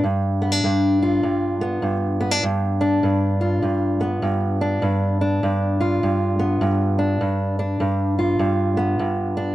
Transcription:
steel-string acoustic guitar
0.04 G2
0.42 B3
0.52 D4
0.64 G2
1.02 F4
1.23 G2
1.61 B3
1.82 G2
2.20 B3
2.31 D4
2.43 G2
2.81 D4
3.03 G2
3.41 F4
3.62 G2
4.01 B3
4.22 G2
4.61 D4
4.82 G2
5.21 D4
5.43 G2
5.80 F4
6.03 G2
6.39 B3
6.61 G2
6.99 D4
7.21 G2
7.59 D4
7.80 G2
8.19 F4
8.39 G2
8.77 B3
8.99 G2
9.37 D4

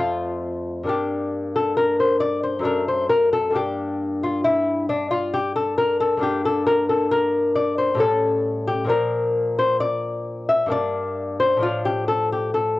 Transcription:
lute
Already playing: F2 A3 F4
0.83 G2 A#3 D4
0.89 G4
1.56 A4
1.77 A#4
2.00 C5
2.20 D5
2.43 C5
2.59 F#2 A3 D4
2.65 A#4
2.88 C5
3.10 A#4
3.33 A4
3.51 G2 A#3 D4
3.56 G4
4.23 F4
4.44 E4
4.89 D4
5.11 F4
5.34 G4
5.56 A4
5.78 A#4
6.00 A4
6.17 G2 A#3 D4
6.23 G4
6.45 A4
6.66 A#4
6.89 A4
7.11 A#4
7.55 D5
7.78 C5
7.94 A2 G3 C#4
8.00 A4
8.68 G4
8.84 A#2 F3 D4
8.90 A#4
9.59 C5
9.80 D5
10.49 E5
10.66 G2 A#3 D4
10.72 D5
11.40 C5
11.57 A2 F3
11.61 D4 F4
11.85 G4
12.08 A4
12.32 G4
12.54 A4

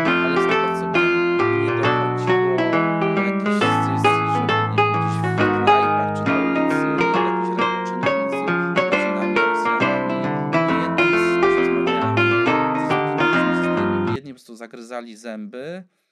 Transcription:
hollow-body jazz guitar
0.05 F2 A3 C4 F4
0.36 G4
0.49 A3 A4
0.94 F2 F4
1.39 A2 G4
1.68 A#2
1.83 B2 F#3 D4 F#4 A4
2.27 F#3 F#4
2.58 E4
2.73 E3 G#3
3.02 G4
3.17 G3
3.46 G#3
3.61 A2 E3 B3 C#4 A4
4.04 E3 G#4
4.35 B3
4.49 A2 A4
4.78 G#4
4.94 E3
5.24 F#4
5.38 G#2 D#3 B3 D#4 F#4
5.67 G#4
5.83 D#3
6.26 C#3 F3 A#3 D#4 F4
6.55 D#4
6.70 D#3
6.98 F3 A#4
7.14 F#3 A#3 F4 G#4
7.58 A#3 C5
8.03 C#3 C#5
8.32 G#4
8.48 F3
8.76 F#3 C#5
8.92 G3 D4 F4 C5
9.22 F4
9.36 A3 A#4
9.65 A#3
9.80 C3 G3 D4 E4 C5
10.10 E4
10.24 D3
10.53 E3 E4
10.68 F2 A3 C4
10.98 F4
11.13 A3
11.43 G4
11.57 F2 C4
11.87 C4 A4
12.01 A2
12.17 F4
12.31 A#2
12.46 C3 D#3 A#3 D#4 A4
12.75 D#4
12.90 D3 G4
13.18 D#3 F4
13.33 F2 F3 C4 D#4
13.63 D#4
13.77 G2
14.07 A2

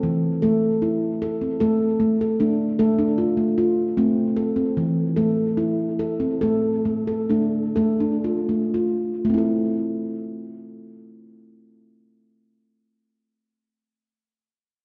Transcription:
handpan
Already playing: C4
0.03 E3
0.42 A3 A4
0.82 E4
1.22 A4
1.42 C4
1.60 A3 A4
2.00 A3
2.21 A4
2.40 A3 D4
2.79 A3 A4
2.99 D4
3.18 F4
3.37 A3
3.58 F4
3.97 A3 C4
4.36 A4
4.56 C4
4.77 E3
5.16 A3 A4
5.57 E4
5.99 A4
6.20 C4
6.41 A3 A4
6.85 A3
7.07 A4
7.30 A3 D4
7.76 A3 A4
8.00 D4
8.24 F4
8.49 A3
8.74 F4
9.25 A3
9.30 C4
9.34 E4 A4

